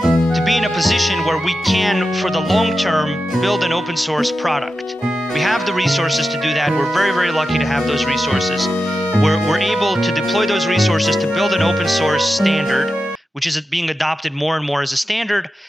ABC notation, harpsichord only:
X:1
M:6/8
L:1/8
Q:3/8=73
K:B
V:1 name="Harpsichord"
[B,EG]3 [CG]3 | [CF]3 [A,CF]3 | [B,DF]6 | z [B,DF]2 z [A,CE]2 |
z [B,F]3 [B,F]2 | z [A,CF]2 z [_C=F]2 | z [A,CF]3 [A,CF]2 | [K:D#phr] z [A,CD]3 [A,CD]2 |]
V:2 name="Harpsichord" clef=bass
E,,3 ^E,,3 | F,,3 F,,3 | B,,3 B,3 | B,,3 C,3 |
D,3 D,,3 | F,,3 _A,,3 | A,,3 G,,3 | [K:D#phr] =G,,3 =G,3 |]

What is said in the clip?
to be in a position where we can, for the long term, build an open source product. We have the resources to do that. We're very, very lucky to have those resources. We're, we're able to deploy those resources to build an open source standard, which is being adopted more and more as a standard.